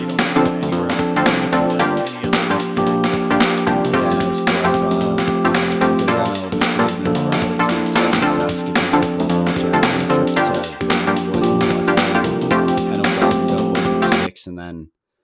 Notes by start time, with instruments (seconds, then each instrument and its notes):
Already playing: tine electric piano F3 C4 D4 A4
0.09 analog synth bass D3, closed hi-hat
0.19 analog synth bass D3, snare, closed hi-hat
0.36 analog synth bass D3, tine electric piano F3 C4 D4 A4, analog polysynth C4 D4 F4 A4, closed hi-hat
0.46 kick, closed hi-hat
0.63 analog synth bass D2, closed hi-hat
0.72 analog synth bass F2, closed hi-hat
0.89 snare, closed hi-hat
0.98 tine electric piano F3 C4 D4 A4, kick, closed hi-hat
1.16 analog synth bass D2, analog polysynth C4 D4 F4 A4, closed hi-hat
1.26 analog synth bass C2, snare, closed hi-hat
1.43 closed hi-hat
1.52 analog synth bass D2, tine electric piano F3 C4 D4 A4, analog polysynth C4 D4 F4 A4, closed hi-hat
1.70 closed hi-hat
1.79 analog synth bass G1, analog polysynth A#3 D4 F4 G4, closed hi-hat
1.97 closed hi-hat
2.07 closed hi-hat
2.23 analog synth bass G2, tine electric piano F3 A#3 D4 G4, kick, closed hi-hat
2.33 analog synth bass G2, snare, closed hi-hat
2.50 analog synth bass G2, analog polysynth A#3 D4 F4 G4, closed hi-hat
2.60 closed hi-hat
2.77 analog synth bass G1, tine electric piano F3 A#3 D4 G4, kick, closed hi-hat
2.86 analog synth bass A#1, closed hi-hat
3.04 snare, closed hi-hat
3.13 kick, closed hi-hat
3.30 analog synth bass G1, analog polysynth A#3 D4 F4 G4, closed hi-hat
3.40 tine electric piano F3 A#3 D4 G4, snare, closed hi-hat
3.58 closed hi-hat
3.67 analog synth bass C2, analog polysynth A#3 D4 F4 G4, kick, closed hi-hat
3.84 analog synth bass C2, closed hi-hat
3.93 analog synth bass F1, tine electric piano F3 A3 C4 G4, analog polysynth A3 C4 F4 G4, kick, closed hi-hat
4.11 closed hi-hat
4.20 kick, closed hi-hat
4.38 analog synth bass F2, closed hi-hat
4.47 analog synth bass F2, snare, closed hi-hat
4.64 analog synth bass F2, tine electric piano F3 A3 C4 G4, analog polysynth A3 C4 F4 G4, closed hi-hat
4.74 kick, closed hi-hat
4.91 analog synth bass F1, closed hi-hat
5.01 analog synth bass A1, closed hi-hat
5.18 snare, closed hi-hat
5.27 tine electric piano F3 A3 C4 G4, kick, closed hi-hat
5.44 analog synth bass G1, analog polysynth A3 C4 F4 G4, closed hi-hat
5.54 analog synth bass F1, snare, closed hi-hat
5.72 closed hi-hat
5.81 analog synth bass G1, tine electric piano F3 A3 C4 G4, analog polysynth A3 C4 F4 G4, closed hi-hat
5.99 closed hi-hat
6.08 analog synth bass A#1, analog polysynth A#3 D4 F4 A4, closed hi-hat
6.25 closed hi-hat
6.35 closed hi-hat
6.52 analog synth bass A#2, tine electric piano F3 A#3 D4 A4, kick, closed hi-hat
6.61 analog synth bass A#2, snare, closed hi-hat
6.79 analog synth bass A#2, analog polysynth A#3 D4 F4 A4, closed hi-hat
6.88 closed hi-hat
7.05 analog synth bass A#1, tine electric piano F3 A#3 D4 A4, kick, closed hi-hat
7.15 analog synth bass D2, closed hi-hat
7.32 snare, closed hi-hat
7.42 kick, closed hi-hat
7.59 analog synth bass A#1, analog polysynth A#3 D4 F4 A4, closed hi-hat
7.69 tine electric piano F3 A#3 D4 E4, snare, closed hi-hat
7.86 closed hi-hat
7.95 analog synth bass F2, analog polysynth A#3 D4 F4 A4, snare, closed hi-hat
8.13 analog synth bass A1, snare, closed hi-hat
8.22 analog synth bass D2, tine electric piano F3 C4 D4 A4, analog polysynth C4 D4 F4 A4, kick, closed hi-hat
8.40 closed hi-hat
8.49 kick, closed hi-hat
8.66 analog synth bass D3, closed hi-hat
8.76 analog synth bass D3, snare, closed hi-hat
8.93 analog synth bass D3, tine electric piano F3 C4 D4 A4, analog polysynth C4 D4 F4 A4, closed hi-hat
9.02 kick, closed hi-hat
9.20 analog synth bass D2, closed hi-hat
9.30 analog synth bass F2, closed hi-hat
9.46 snare, closed hi-hat
9.56 tine electric piano F3 C4 D4 G4, kick, closed hi-hat
9.64 tine electric piano A4
9.73 analog synth bass D2, analog polysynth C4 D4 F4 A4, closed hi-hat
9.83 analog synth bass C2, snare, closed hi-hat
10.00 closed hi-hat
10.09 analog synth bass D2, tine electric piano F3 C4 D4 A4, analog polysynth C4 D4 F4 A4, closed hi-hat
10.27 closed hi-hat
10.36 analog synth bass G1, analog polysynth A#3 D4 F4 G4, closed hi-hat
10.54 closed hi-hat
10.64 closed hi-hat
10.80 analog synth bass G2, tine electric piano F3 A#3 D4 G4, kick, closed hi-hat
10.90 analog synth bass G2, snare, closed hi-hat
11.07 analog synth bass G2, analog polysynth A#3 D4 F4 G4, closed hi-hat
11.16 closed hi-hat
11.34 analog synth bass G1, tine electric piano F3 A#3 D4 F4, kick, closed hi-hat
11.42 analog synth bass A#1, tine electric piano G4, closed hi-hat
11.61 snare, closed hi-hat
11.71 kick, closed hi-hat
11.87 analog synth bass G1, analog polysynth A#3 D4 F4 G4, closed hi-hat
11.97 snare, closed hi-hat
12.14 analog polysynth A#3 D4 F4 G4, tine electric piano E4 A4, closed hi-hat
12.24 analog synth bass C2, tine electric piano F4 A#4, kick, closed hi-hat
12.41 analog synth bass C2, tine electric piano D4 G4, closed hi-hat
12.51 analog synth bass F1, tine electric piano F3 A3 C4 G4, analog polysynth A3 C4 F4 G4, kick, closed hi-hat
12.68 closed hi-hat
12.77 kick, closed hi-hat
12.95 analog synth bass F2, closed hi-hat
13.04 analog synth bass F2, snare, closed hi-hat
13.21 analog synth bass F2, tine electric piano F3 G#3 C4 G4, analog polysynth A3 C4 F4 G4, closed hi-hat
13.28 tine electric piano A3, kick, closed hi-hat
13.48 analog synth bass F1, closed hi-hat
13.58 analog synth bass A1, closed hi-hat
13.75 snare, closed hi-hat
13.85 tine electric piano F3 A3 C4 G4, kick, closed hi-hat
14.02 analog synth bass G1, analog polysynth A3 C4 F4 G4, closed hi-hat
14.12 analog synth bass F1, snare, closed hi-hat